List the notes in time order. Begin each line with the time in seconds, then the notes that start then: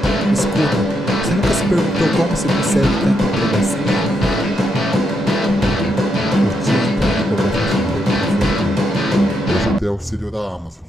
0.03 A2 E3 A3, kick, snare, ride
0.21 ride
0.38 snare, ride
0.55 A2 E3 A3, ride
0.72 snare, ride
0.90 ride
1.07 A2 E3 A3, snare, ride
1.25 ride
1.43 A2 E3 A3, kick, snare, ride
1.61 ride
1.78 snare, ride
1.94 A2 E3 A3, ride
2.13 snare, ride
2.31 ride
2.48 A2 E3 A3, snare, ride
2.67 ride
2.83 A2 E3 A3, kick, snare, ride
3.01 ride
3.19 snare, ride
3.33 A2 E3 A3, ride
3.53 snare, ride
3.71 ride
3.86 A2 E3 A3, snare, ride
4.06 ride
4.21 A2 E3 A3, kick, snare, crash
4.40 ride
4.58 snare, ride
4.75 A2 E3 A3, ride
4.93 snare, ride
5.09 ride
5.27 A2 E3 A3, snare, ride
5.44 ride
5.62 A2 E3 A3, kick, snare, ride
5.79 ride
5.97 snare, ride
6.14 A2 E3 A3, ride
6.31 snare, ride
6.50 ride
6.67 A2 E3 A3, snare, ride
6.85 ride
7.01 A2 E3 A3, kick, snare, ride
7.19 ride
7.38 snare, ride
7.54 A2 E3 A3, ride
7.71 snare, ride
7.88 ride
8.06 A2 E3, snare, ride
8.10 A3
8.23 ride
8.41 A2 E3 A3, kick, snare, ride
8.58 ride
8.77 snare, ride
8.94 A2 E3 A3, ride
9.11 snare, ride
9.30 ride
9.47 A2 E3 A3, snare
9.64 floor tom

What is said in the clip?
Escuta, você nunca se perguntou como se consegue tanto emprego assim, hein? O tio entra na conversa respondendo pelo sobrinho. Para se ter auxílio da Amazon.